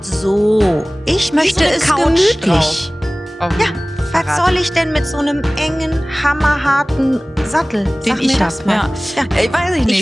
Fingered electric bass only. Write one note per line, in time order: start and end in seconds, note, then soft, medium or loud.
0.12 0.32 D#2 loud
0.36 0.56 D#2 medium
0.60 0.80 D#2 medium
0.85 1.05 C2 medium
1.09 1.28 D2 loud
1.47 1.55 D2 medium
1.57 1.77 D2 medium
1.82 2.01 D2 medium
2.06 2.25 D2 medium
2.30 2.49 D2 medium
2.54 2.74 D2 medium
2.78 2.98 F1 medium
3.02 3.22 G1 medium
3.40 3.49 G1 medium
3.50 3.70 G1 medium
3.75 3.95 G1 medium
3.99 4.19 G1 loud
4.23 4.43 G1 medium
4.47 4.67 G1 loud
4.71 4.91 A#1 medium
4.95 5.15 C2 loud
5.33 5.42 C2 medium
5.44 5.64 C2 loud
5.68 5.88 C2 medium
5.92 6.12 C2 medium
6.17 6.36 C2 medium
6.40 6.60 C2 medium
6.65 6.85 D2 medium
6.89 7.09 D#2 medium
7.27 7.36 D#2 medium
7.37 7.57 D#2 medium
7.62 7.81 D#2 medium
7.86 8.05 D#2 loud
8.10 8.30 D#2 medium
8.34 8.54 D#2 medium
8.58 8.82 D#2 medium
8.82 9.02 F2 loud
9.20 9.29 F2 medium
9.31 9.51 F2 medium
9.55 9.75 F2 medium
9.79 9.86 F2 loud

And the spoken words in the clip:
so? Ich möchte eine es Couch gemütlich. drauf. Auf dem Ja, Fahrrad. was soll ich denn mit so einem engen, hammerharten Sattel? Den Sag mir ich das hab, mal. ja. Äh, weiß ich nicht.